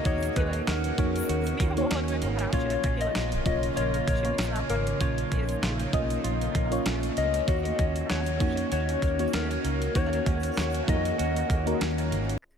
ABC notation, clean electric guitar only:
X:1
M:4/4
L:1/16
Q:"Swing 16ths" 1/4=97
K:Ebm
V:1 name="Clean electric guitar"
[B,DG]2 D2 G2 D2 G2 B,2 D2 B,2 | [F,F]2 D2 F2 D2 F2 B,2 D2 B,2 | [F,F]2 D2 F2 D2 F2 B,2 D2 B,2 | [B,G]2 D2 G2 D2 G2 B,2 C D B,2 |
[B,G]2 D2 G2 D2 G2 B,2 D2 B,2 |]